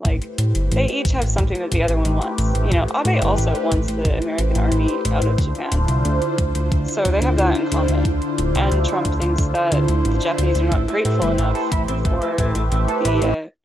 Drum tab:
HH |xxxxxxxxxxxxxxxx|xxxxxxxxxxxxxxxx|xxxxxxxxxxxxxxxx|xxxxxxxxxxxxxxxx|
BD |o-----o-o-o-----|o-----o-o-------|o-----o-o-o-----|o-----o-o-------|

HH |xxxxxxxxxxxxxxxx|
BD |o-----o-o-o-----|